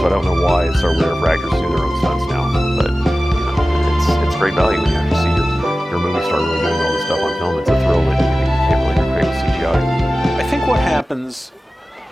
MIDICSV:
0, 0, Header, 1, 7, 480
1, 0, Start_track
1, 0, Key_signature, 0, "major"
1, 0, Tempo, 513479
1, 1422, Time_signature, 4, 2, 24, 8
1, 10290, End_track
2, 0, Start_track
2, 0, Title_t, "Violin section"
2, 0, Program_c, 0, 48
2, 0, Note_on_c, 0, 84, 90
2, 216, Note_on_c, 0, 86, 93
2, 222, Note_off_c, 0, 84, 0
2, 442, Note_off_c, 0, 86, 0
2, 457, Note_on_c, 0, 88, 106
2, 699, Note_on_c, 0, 91, 96
2, 700, Note_off_c, 0, 88, 0
2, 934, Note_on_c, 0, 86, 92
2, 941, Note_off_c, 0, 91, 0
2, 1407, Note_on_c, 0, 84, 90
2, 1418, Note_off_c, 0, 86, 0
2, 2129, Note_on_c, 0, 86, 90
2, 2134, Note_off_c, 0, 84, 0
2, 2373, Note_on_c, 0, 88, 102
2, 2375, Note_off_c, 0, 86, 0
2, 2609, Note_on_c, 0, 89, 89
2, 2617, Note_off_c, 0, 88, 0
2, 2851, Note_on_c, 0, 86, 93
2, 2855, Note_off_c, 0, 89, 0
2, 3302, Note_off_c, 0, 86, 0
2, 3338, Note_on_c, 0, 84, 90
2, 4058, Note_on_c, 0, 86, 90
2, 4059, Note_off_c, 0, 84, 0
2, 4300, Note_off_c, 0, 86, 0
2, 4303, Note_on_c, 0, 88, 105
2, 4525, Note_off_c, 0, 88, 0
2, 4543, Note_on_c, 0, 91, 90
2, 4651, Note_off_c, 0, 91, 0
2, 4782, Note_on_c, 0, 88, 101
2, 5228, Note_off_c, 0, 88, 0
2, 5264, Note_on_c, 0, 86, 92
2, 5383, Note_off_c, 0, 86, 0
2, 5395, Note_on_c, 0, 86, 70
2, 5492, Note_off_c, 0, 86, 0
2, 5504, Note_on_c, 0, 86, 84
2, 5726, Note_off_c, 0, 86, 0
2, 5747, Note_on_c, 0, 88, 95
2, 5984, Note_off_c, 0, 88, 0
2, 5989, Note_on_c, 0, 89, 94
2, 6225, Note_off_c, 0, 89, 0
2, 6236, Note_on_c, 0, 91, 108
2, 6949, Note_off_c, 0, 91, 0
2, 7196, Note_on_c, 0, 76, 83
2, 7524, Note_off_c, 0, 76, 0
2, 7555, Note_on_c, 0, 79, 83
2, 7883, Note_off_c, 0, 79, 0
2, 7916, Note_on_c, 0, 81, 92
2, 8148, Note_off_c, 0, 81, 0
2, 8155, Note_on_c, 0, 79, 103
2, 8388, Note_off_c, 0, 79, 0
2, 8393, Note_on_c, 0, 76, 87
2, 8615, Note_off_c, 0, 76, 0
2, 8627, Note_on_c, 0, 76, 85
2, 8959, Note_off_c, 0, 76, 0
2, 9113, Note_on_c, 0, 77, 92
2, 9442, Note_off_c, 0, 77, 0
2, 9471, Note_on_c, 0, 79, 94
2, 9801, Note_off_c, 0, 79, 0
2, 9829, Note_on_c, 0, 81, 97
2, 10048, Note_off_c, 0, 81, 0
2, 10071, Note_on_c, 0, 79, 107
2, 10290, Note_off_c, 0, 79, 0
2, 10290, End_track
3, 0, Start_track
3, 0, Title_t, "Violin section"
3, 0, Program_c, 1, 48
3, 3343, Note_on_c, 1, 65, 76
3, 3347, Note_on_c, 1, 77, 82
3, 4283, Note_off_c, 1, 65, 0
3, 4285, Note_off_c, 1, 77, 0
3, 4292, Note_on_c, 1, 69, 76
3, 4296, Note_on_c, 1, 81, 85
3, 5237, Note_off_c, 1, 69, 0
3, 5239, Note_off_c, 1, 81, 0
3, 5261, Note_on_c, 1, 83, 90
3, 5263, Note_on_c, 1, 71, 83
3, 7144, Note_off_c, 1, 83, 0
3, 7145, Note_off_c, 1, 71, 0
3, 7184, Note_on_c, 1, 64, 78
3, 7189, Note_on_c, 1, 76, 86
3, 8593, Note_off_c, 1, 64, 0
3, 8596, Note_off_c, 1, 76, 0
3, 8616, Note_on_c, 1, 67, 74
3, 8619, Note_on_c, 1, 79, 92
3, 9089, Note_off_c, 1, 67, 0
3, 9090, Note_off_c, 1, 79, 0
3, 9099, Note_on_c, 1, 69, 86
3, 9103, Note_on_c, 1, 81, 91
3, 10290, Note_off_c, 1, 69, 0
3, 10290, Note_off_c, 1, 81, 0
3, 10290, End_track
4, 0, Start_track
4, 0, Title_t, "Upright piano"
4, 0, Program_c, 2, 0
4, 0, Control_c, 2, 64, 127
4, 0, Note_on_c, 2, 48, 60
4, 0, Note_on_c, 2, 64, 65
4, 0, Note_on_c, 2, 67, 62
4, 0, Note_on_c, 2, 72, 59
4, 0, Note_on_c, 2, 74, 71
4, 0, Note_on_c, 2, 76, 75
4, 183, Note_off_c, 2, 48, 0
4, 329, Note_off_c, 2, 64, 0
4, 332, Note_off_c, 2, 67, 0
4, 333, Note_off_c, 2, 72, 0
4, 336, Note_off_c, 2, 74, 0
4, 446, Note_on_c, 2, 64, 63
4, 449, Note_on_c, 2, 67, 61
4, 453, Note_on_c, 2, 72, 56
4, 459, Note_on_c, 2, 79, 66
4, 807, Note_off_c, 2, 64, 0
4, 809, Note_off_c, 2, 67, 0
4, 810, Note_off_c, 2, 72, 0
4, 813, Note_off_c, 2, 79, 0
4, 930, Note_on_c, 2, 64, 72
4, 937, Note_on_c, 2, 67, 65
4, 939, Note_on_c, 2, 72, 63
4, 946, Note_off_c, 2, 76, 0
4, 946, Note_on_c, 2, 76, 75
4, 1289, Note_off_c, 2, 64, 0
4, 1292, Note_off_c, 2, 67, 0
4, 1293, Note_off_c, 2, 72, 0
4, 1297, Note_off_c, 2, 76, 0
4, 1411, Note_on_c, 2, 65, 67
4, 1417, Note_on_c, 2, 69, 66
4, 1422, Note_on_c, 2, 48, 58
4, 1423, Note_on_c, 2, 72, 65
4, 1425, Note_on_c, 2, 77, 81
4, 1433, Control_c, 2, 64, 0
4, 1571, Control_c, 2, 64, 127
4, 1769, Note_off_c, 2, 65, 0
4, 1772, Note_off_c, 2, 69, 0
4, 1775, Note_off_c, 2, 72, 0
4, 1776, Note_off_c, 2, 77, 0
4, 1892, Note_on_c, 2, 65, 66
4, 1895, Note_on_c, 2, 69, 66
4, 1900, Note_on_c, 2, 72, 64
4, 1904, Note_on_c, 2, 77, 79
4, 2104, Note_off_c, 2, 48, 0
4, 2250, Note_off_c, 2, 65, 0
4, 2251, Note_off_c, 2, 69, 0
4, 2254, Note_off_c, 2, 72, 0
4, 2256, Note_off_c, 2, 77, 0
4, 2367, Note_on_c, 2, 65, 65
4, 2371, Note_on_c, 2, 69, 62
4, 2376, Note_on_c, 2, 72, 59
4, 2384, Note_on_c, 2, 77, 71
4, 2727, Note_off_c, 2, 65, 0
4, 2729, Note_off_c, 2, 69, 0
4, 2732, Note_off_c, 2, 72, 0
4, 2736, Note_off_c, 2, 77, 0
4, 2846, Note_on_c, 2, 65, 72
4, 2852, Note_on_c, 2, 69, 66
4, 2856, Note_on_c, 2, 72, 66
4, 2859, Note_on_c, 2, 77, 83
4, 3207, Note_off_c, 2, 65, 0
4, 3210, Note_off_c, 2, 69, 0
4, 3212, Note_off_c, 2, 72, 0
4, 3213, Note_off_c, 2, 77, 0
4, 3330, Note_on_c, 2, 65, 72
4, 3336, Note_on_c, 2, 69, 63
4, 3337, Note_on_c, 2, 50, 58
4, 3339, Note_on_c, 2, 74, 65
4, 3346, Note_on_c, 2, 77, 81
4, 3354, Control_c, 2, 64, 0
4, 3539, Control_c, 2, 64, 127
4, 3689, Note_off_c, 2, 65, 0
4, 3692, Note_off_c, 2, 69, 0
4, 3693, Note_off_c, 2, 74, 0
4, 3697, Note_off_c, 2, 77, 0
4, 3809, Note_on_c, 2, 65, 70
4, 3809, Note_on_c, 2, 69, 67
4, 3817, Note_on_c, 2, 74, 64
4, 3821, Note_on_c, 2, 77, 78
4, 4021, Note_off_c, 2, 50, 0
4, 4168, Note_off_c, 2, 65, 0
4, 4168, Note_off_c, 2, 69, 0
4, 4172, Note_off_c, 2, 74, 0
4, 4174, Note_off_c, 2, 77, 0
4, 4283, Note_on_c, 2, 65, 73
4, 4286, Note_on_c, 2, 69, 66
4, 4290, Note_on_c, 2, 74, 61
4, 4295, Note_on_c, 2, 76, 72
4, 4645, Note_off_c, 2, 65, 0
4, 4647, Note_off_c, 2, 69, 0
4, 4649, Note_off_c, 2, 74, 0
4, 4651, Note_off_c, 2, 76, 0
4, 4771, Note_on_c, 2, 65, 74
4, 4775, Note_on_c, 2, 69, 66
4, 4777, Note_on_c, 2, 74, 68
4, 4788, Note_on_c, 2, 76, 63
4, 4840, Note_on_c, 2, 77, 84
4, 4842, Note_off_c, 2, 76, 0
4, 5129, Note_off_c, 2, 65, 0
4, 5131, Note_off_c, 2, 69, 0
4, 5132, Note_off_c, 2, 74, 0
4, 5164, Note_off_c, 2, 77, 0
4, 5257, Note_on_c, 2, 67, 69
4, 5259, Note_on_c, 2, 50, 65
4, 5260, Note_on_c, 2, 71, 68
4, 5264, Note_on_c, 2, 74, 70
4, 5268, Note_on_c, 2, 79, 79
4, 5273, Control_c, 2, 64, 0
4, 5419, Control_c, 2, 64, 127
4, 5612, Note_off_c, 2, 67, 0
4, 5614, Note_off_c, 2, 71, 0
4, 5616, Note_off_c, 2, 74, 0
4, 5618, Note_off_c, 2, 79, 0
4, 5732, Note_on_c, 2, 67, 73
4, 5736, Note_on_c, 2, 71, 69
4, 5739, Note_on_c, 2, 74, 64
4, 5747, Note_on_c, 2, 77, 77
4, 5943, Note_off_c, 2, 50, 0
4, 6090, Note_off_c, 2, 67, 0
4, 6092, Note_off_c, 2, 71, 0
4, 6093, Note_off_c, 2, 74, 0
4, 6097, Note_off_c, 2, 77, 0
4, 6204, Note_on_c, 2, 67, 68
4, 6209, Note_on_c, 2, 71, 63
4, 6212, Note_on_c, 2, 74, 66
4, 6215, Note_on_c, 2, 77, 79
4, 6566, Note_off_c, 2, 67, 0
4, 6568, Note_off_c, 2, 71, 0
4, 6569, Note_off_c, 2, 74, 0
4, 6571, Note_off_c, 2, 77, 0
4, 6688, Note_on_c, 2, 67, 76
4, 6690, Note_on_c, 2, 71, 74
4, 6696, Note_on_c, 2, 74, 74
4, 6702, Note_on_c, 2, 79, 84
4, 7048, Note_off_c, 2, 67, 0
4, 7049, Note_off_c, 2, 71, 0
4, 7052, Note_off_c, 2, 74, 0
4, 7054, Note_off_c, 2, 79, 0
4, 7162, Note_on_c, 2, 60, 98
4, 7169, Note_on_c, 2, 48, 63
4, 7169, Note_on_c, 2, 67, 87
4, 7170, Note_on_c, 2, 64, 86
4, 7174, Note_on_c, 2, 72, 85
4, 7177, Note_on_c, 2, 76, 105
4, 7195, Control_c, 2, 64, 0
4, 7361, Control_c, 2, 64, 127
4, 7524, Note_off_c, 2, 60, 0
4, 7528, Note_off_c, 2, 67, 0
4, 7529, Note_off_c, 2, 64, 0
4, 7530, Note_off_c, 2, 72, 0
4, 7532, Note_off_c, 2, 76, 0
4, 7647, Note_on_c, 2, 60, 76
4, 7649, Note_on_c, 2, 64, 66
4, 7654, Note_on_c, 2, 67, 67
4, 7658, Note_on_c, 2, 72, 68
4, 7660, Note_on_c, 2, 76, 75
4, 7858, Note_off_c, 2, 48, 0
4, 8007, Note_off_c, 2, 60, 0
4, 8008, Note_off_c, 2, 64, 0
4, 8011, Note_off_c, 2, 67, 0
4, 8012, Note_off_c, 2, 72, 0
4, 8013, Note_off_c, 2, 76, 0
4, 8120, Note_on_c, 2, 60, 65
4, 8126, Note_on_c, 2, 64, 63
4, 8131, Note_on_c, 2, 72, 63
4, 8132, Note_on_c, 2, 67, 59
4, 8136, Note_on_c, 2, 76, 76
4, 8307, Note_off_c, 2, 60, 0
4, 8310, Note_off_c, 2, 64, 0
4, 8313, Note_off_c, 2, 67, 0
4, 8313, Note_off_c, 2, 72, 0
4, 8315, Note_off_c, 2, 76, 0
4, 8368, Note_on_c, 2, 60, 69
4, 8372, Note_on_c, 2, 64, 60
4, 8375, Note_on_c, 2, 67, 65
4, 8379, Note_on_c, 2, 72, 62
4, 8382, Note_on_c, 2, 76, 73
4, 8551, Note_off_c, 2, 60, 0
4, 8553, Note_off_c, 2, 64, 0
4, 8555, Note_off_c, 2, 67, 0
4, 8557, Note_off_c, 2, 72, 0
4, 8558, Note_off_c, 2, 76, 0
4, 8606, Note_on_c, 2, 60, 75
4, 8609, Note_on_c, 2, 64, 70
4, 8613, Note_on_c, 2, 67, 69
4, 8615, Note_on_c, 2, 72, 67
4, 8616, Note_on_c, 2, 76, 85
4, 8967, Note_off_c, 2, 60, 0
4, 8968, Note_off_c, 2, 64, 0
4, 8970, Note_off_c, 2, 67, 0
4, 8971, Note_off_c, 2, 72, 0
4, 8972, Note_off_c, 2, 76, 0
4, 9093, Note_on_c, 2, 60, 94
4, 9096, Note_on_c, 2, 48, 63
4, 9096, Note_on_c, 2, 65, 90
4, 9097, Note_on_c, 2, 69, 92
4, 9102, Note_on_c, 2, 72, 90
4, 9107, Note_on_c, 2, 77, 107
4, 9115, Control_c, 2, 64, 0
4, 9298, Control_c, 2, 64, 127
4, 9450, Note_off_c, 2, 60, 0
4, 9451, Note_off_c, 2, 65, 0
4, 9452, Note_off_c, 2, 69, 0
4, 9454, Note_off_c, 2, 72, 0
4, 9457, Note_off_c, 2, 77, 0
4, 9567, Note_on_c, 2, 60, 74
4, 9574, Note_on_c, 2, 65, 71
4, 9575, Note_on_c, 2, 69, 67
4, 9576, Note_on_c, 2, 72, 66
4, 9580, Note_on_c, 2, 77, 75
4, 9781, Note_off_c, 2, 48, 0
4, 9927, Note_off_c, 2, 60, 0
4, 9930, Note_off_c, 2, 65, 0
4, 9931, Note_off_c, 2, 69, 0
4, 9932, Note_off_c, 2, 72, 0
4, 9933, Note_off_c, 2, 77, 0
4, 10051, Note_on_c, 2, 60, 72
4, 10054, Note_on_c, 2, 65, 66
4, 10058, Note_on_c, 2, 69, 60
4, 10061, Note_on_c, 2, 72, 62
4, 10063, Note_on_c, 2, 76, 72
4, 10233, Note_off_c, 2, 60, 0
4, 10234, Note_off_c, 2, 65, 0
4, 10236, Note_off_c, 2, 69, 0
4, 10238, Note_off_c, 2, 72, 0
4, 10238, Note_off_c, 2, 76, 0
4, 10290, End_track
5, 0, Start_track
5, 0, Title_t, "String section"
5, 0, Program_c, 3, 48
5, 0, Note_on_c, 3, 55, 74
5, 0, Note_on_c, 3, 60, 68
5, 0, Note_on_c, 3, 64, 78
5, 1400, Note_off_c, 3, 64, 0
5, 1401, Note_off_c, 3, 55, 0
5, 1415, Note_on_c, 3, 57, 71
5, 1419, Note_on_c, 3, 69, 84
5, 3300, Note_off_c, 3, 60, 0
5, 3319, Note_off_c, 3, 57, 0
5, 3337, Note_on_c, 3, 50, 81
5, 3337, Note_on_c, 3, 57, 72
5, 3338, Note_on_c, 3, 62, 71
5, 3343, Note_on_c, 3, 53, 73
5, 5223, Note_off_c, 3, 69, 0
5, 5240, Note_off_c, 3, 50, 0
5, 5240, Note_off_c, 3, 57, 0
5, 5240, Note_off_c, 3, 62, 0
5, 5243, Note_off_c, 3, 53, 0
5, 5264, Note_on_c, 3, 59, 76
5, 5265, Note_on_c, 3, 50, 79
5, 5266, Note_on_c, 3, 55, 73
5, 5268, Note_on_c, 3, 62, 94
5, 7163, Note_off_c, 3, 59, 0
5, 7164, Note_off_c, 3, 50, 0
5, 7164, Note_off_c, 3, 55, 0
5, 7165, Note_off_c, 3, 62, 0
5, 7183, Note_on_c, 3, 64, 91
5, 7185, Note_on_c, 3, 60, 72
5, 7187, Note_on_c, 3, 55, 75
5, 9083, Note_off_c, 3, 64, 0
5, 9084, Note_off_c, 3, 55, 0
5, 9102, Note_on_c, 3, 69, 93
5, 9104, Note_on_c, 3, 57, 82
5, 10290, Note_off_c, 3, 57, 0
5, 10290, Note_off_c, 3, 60, 0
5, 10290, Note_off_c, 3, 69, 0
5, 10290, End_track
6, 0, Start_track
6, 0, Title_t, "Analog synth bass"
6, 0, Program_c, 4, 38
6, 0, Note_on_c, 4, 36, 98
6, 185, Note_off_c, 4, 36, 0
6, 220, Note_on_c, 4, 36, 101
6, 667, Note_off_c, 4, 36, 0
6, 699, Note_on_c, 4, 36, 90
6, 923, Note_off_c, 4, 36, 0
6, 943, Note_on_c, 4, 38, 89
6, 1166, Note_off_c, 4, 38, 0
6, 1176, Note_on_c, 4, 35, 90
6, 1402, Note_off_c, 4, 35, 0
6, 1420, Note_on_c, 4, 36, 103
6, 2104, Note_off_c, 4, 36, 0
6, 2144, Note_on_c, 4, 36, 99
6, 2589, Note_off_c, 4, 36, 0
6, 2620, Note_on_c, 4, 36, 92
6, 2844, Note_off_c, 4, 36, 0
6, 2859, Note_on_c, 4, 38, 85
6, 3083, Note_off_c, 4, 38, 0
6, 3099, Note_on_c, 4, 36, 99
6, 3323, Note_off_c, 4, 36, 0
6, 3341, Note_on_c, 4, 38, 115
6, 4025, Note_off_c, 4, 38, 0
6, 4056, Note_on_c, 4, 38, 96
6, 4505, Note_off_c, 4, 38, 0
6, 4541, Note_on_c, 4, 38, 100
6, 4764, Note_off_c, 4, 38, 0
6, 4781, Note_on_c, 4, 40, 101
6, 5004, Note_off_c, 4, 40, 0
6, 5021, Note_on_c, 4, 36, 83
6, 5244, Note_off_c, 4, 36, 0
6, 7182, Note_on_c, 4, 36, 108
6, 8344, Note_off_c, 4, 36, 0
6, 8381, Note_on_c, 4, 36, 97
6, 8828, Note_off_c, 4, 36, 0
6, 8863, Note_on_c, 4, 35, 90
6, 9085, Note_off_c, 4, 35, 0
6, 9103, Note_on_c, 4, 36, 105
6, 10264, Note_off_c, 4, 36, 0
6, 10290, End_track
7, 0, Start_track
7, 0, Title_t, "Drums"
7, 91, Note_on_c, 9, 42, 41
7, 185, Note_off_c, 9, 42, 0
7, 214, Note_on_c, 9, 42, 76
7, 307, Note_off_c, 9, 42, 0
7, 454, Note_on_c, 9, 36, 84
7, 458, Note_on_c, 9, 42, 73
7, 548, Note_off_c, 9, 36, 0
7, 551, Note_off_c, 9, 42, 0
7, 696, Note_on_c, 9, 42, 71
7, 698, Note_on_c, 9, 36, 86
7, 789, Note_off_c, 9, 42, 0
7, 792, Note_off_c, 9, 36, 0
7, 935, Note_on_c, 9, 42, 88
7, 938, Note_on_c, 9, 38, 100
7, 1028, Note_off_c, 9, 42, 0
7, 1032, Note_off_c, 9, 38, 0
7, 1177, Note_on_c, 9, 36, 88
7, 1180, Note_on_c, 9, 46, 72
7, 1270, Note_off_c, 9, 36, 0
7, 1273, Note_off_c, 9, 46, 0
7, 1418, Note_on_c, 9, 36, 97
7, 1418, Note_on_c, 9, 42, 80
7, 1512, Note_off_c, 9, 36, 0
7, 1512, Note_off_c, 9, 42, 0
7, 1656, Note_on_c, 9, 42, 68
7, 1658, Note_on_c, 9, 36, 80
7, 1749, Note_off_c, 9, 42, 0
7, 1751, Note_off_c, 9, 36, 0
7, 1781, Note_on_c, 9, 42, 42
7, 1874, Note_off_c, 9, 42, 0
7, 1892, Note_on_c, 9, 42, 80
7, 1899, Note_on_c, 9, 38, 96
7, 1986, Note_off_c, 9, 42, 0
7, 1992, Note_off_c, 9, 38, 0
7, 2140, Note_on_c, 9, 42, 80
7, 2234, Note_off_c, 9, 42, 0
7, 2378, Note_on_c, 9, 36, 86
7, 2385, Note_on_c, 9, 42, 74
7, 2471, Note_off_c, 9, 36, 0
7, 2478, Note_off_c, 9, 42, 0
7, 2620, Note_on_c, 9, 36, 92
7, 2621, Note_on_c, 9, 42, 72
7, 2714, Note_off_c, 9, 36, 0
7, 2714, Note_off_c, 9, 42, 0
7, 2858, Note_on_c, 9, 42, 88
7, 2861, Note_on_c, 9, 38, 107
7, 2951, Note_off_c, 9, 42, 0
7, 2955, Note_off_c, 9, 38, 0
7, 3099, Note_on_c, 9, 36, 85
7, 3103, Note_on_c, 9, 46, 75
7, 3193, Note_off_c, 9, 36, 0
7, 3197, Note_off_c, 9, 46, 0
7, 3341, Note_on_c, 9, 36, 104
7, 3341, Note_on_c, 9, 42, 80
7, 3434, Note_off_c, 9, 36, 0
7, 3434, Note_off_c, 9, 42, 0
7, 3579, Note_on_c, 9, 42, 69
7, 3673, Note_off_c, 9, 42, 0
7, 3813, Note_on_c, 9, 42, 82
7, 3820, Note_on_c, 9, 38, 103
7, 3907, Note_off_c, 9, 42, 0
7, 3913, Note_off_c, 9, 38, 0
7, 4061, Note_on_c, 9, 42, 80
7, 4154, Note_off_c, 9, 42, 0
7, 4300, Note_on_c, 9, 36, 90
7, 4304, Note_on_c, 9, 42, 72
7, 4393, Note_off_c, 9, 36, 0
7, 4397, Note_off_c, 9, 42, 0
7, 4540, Note_on_c, 9, 42, 76
7, 4542, Note_on_c, 9, 36, 99
7, 4633, Note_off_c, 9, 42, 0
7, 4636, Note_off_c, 9, 36, 0
7, 4779, Note_on_c, 9, 42, 87
7, 4782, Note_on_c, 9, 38, 114
7, 4872, Note_off_c, 9, 42, 0
7, 4875, Note_off_c, 9, 38, 0
7, 5021, Note_on_c, 9, 36, 92
7, 5021, Note_on_c, 9, 46, 73
7, 5114, Note_off_c, 9, 36, 0
7, 5115, Note_off_c, 9, 46, 0
7, 7181, Note_on_c, 9, 36, 102
7, 7183, Note_on_c, 9, 49, 92
7, 7275, Note_off_c, 9, 36, 0
7, 7277, Note_off_c, 9, 49, 0
7, 7421, Note_on_c, 9, 51, 57
7, 7514, Note_off_c, 9, 51, 0
7, 7659, Note_on_c, 9, 51, 73
7, 7666, Note_on_c, 9, 38, 104
7, 7753, Note_off_c, 9, 51, 0
7, 7759, Note_off_c, 9, 38, 0
7, 7904, Note_on_c, 9, 51, 63
7, 7997, Note_off_c, 9, 51, 0
7, 8140, Note_on_c, 9, 36, 97
7, 8146, Note_on_c, 9, 51, 57
7, 8233, Note_off_c, 9, 36, 0
7, 8239, Note_off_c, 9, 51, 0
7, 8381, Note_on_c, 9, 51, 58
7, 8382, Note_on_c, 9, 36, 98
7, 8474, Note_off_c, 9, 51, 0
7, 8476, Note_off_c, 9, 36, 0
7, 8622, Note_on_c, 9, 51, 80
7, 8625, Note_on_c, 9, 38, 107
7, 8715, Note_off_c, 9, 51, 0
7, 8718, Note_off_c, 9, 38, 0
7, 8862, Note_on_c, 9, 36, 85
7, 8868, Note_on_c, 9, 38, 34
7, 8871, Note_on_c, 9, 46, 80
7, 8871, Note_on_c, 9, 51, 67
7, 8955, Note_off_c, 9, 36, 0
7, 8962, Note_off_c, 9, 38, 0
7, 8964, Note_off_c, 9, 46, 0
7, 8964, Note_off_c, 9, 51, 0
7, 9103, Note_on_c, 9, 36, 102
7, 9103, Note_on_c, 9, 44, 57
7, 9104, Note_on_c, 9, 51, 72
7, 9196, Note_off_c, 9, 36, 0
7, 9197, Note_off_c, 9, 44, 0
7, 9197, Note_off_c, 9, 51, 0
7, 9341, Note_on_c, 9, 36, 77
7, 9342, Note_on_c, 9, 51, 60
7, 9435, Note_off_c, 9, 36, 0
7, 9435, Note_off_c, 9, 51, 0
7, 9574, Note_on_c, 9, 51, 77
7, 9580, Note_on_c, 9, 38, 116
7, 9668, Note_off_c, 9, 51, 0
7, 9674, Note_off_c, 9, 38, 0
7, 9823, Note_on_c, 9, 51, 64
7, 9916, Note_off_c, 9, 51, 0
7, 10061, Note_on_c, 9, 36, 95
7, 10068, Note_on_c, 9, 51, 62
7, 10155, Note_off_c, 9, 36, 0
7, 10162, Note_off_c, 9, 51, 0
7, 10290, End_track
0, 0, End_of_file